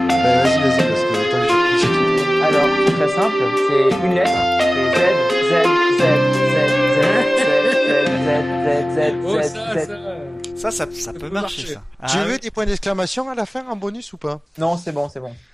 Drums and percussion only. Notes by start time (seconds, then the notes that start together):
0.10 closed hi-hat
0.45 closed hi-hat
0.79 snare, closed hi-hat
1.14 closed hi-hat
1.49 closed hi-hat
1.83 kick, closed hi-hat
2.18 closed hi-hat
2.53 closed hi-hat
2.87 snare, closed hi-hat
3.22 closed hi-hat
3.57 closed hi-hat
3.91 kick, closed hi-hat
4.27 closed hi-hat
4.61 closed hi-hat
4.95 cross-stick, closed hi-hat
5.30 closed hi-hat
5.64 closed hi-hat
5.98 kick, closed hi-hat
6.33 closed hi-hat
6.68 closed hi-hat
7.02 cross-stick, closed hi-hat
7.37 closed hi-hat
7.72 closed hi-hat
8.06 kick, ride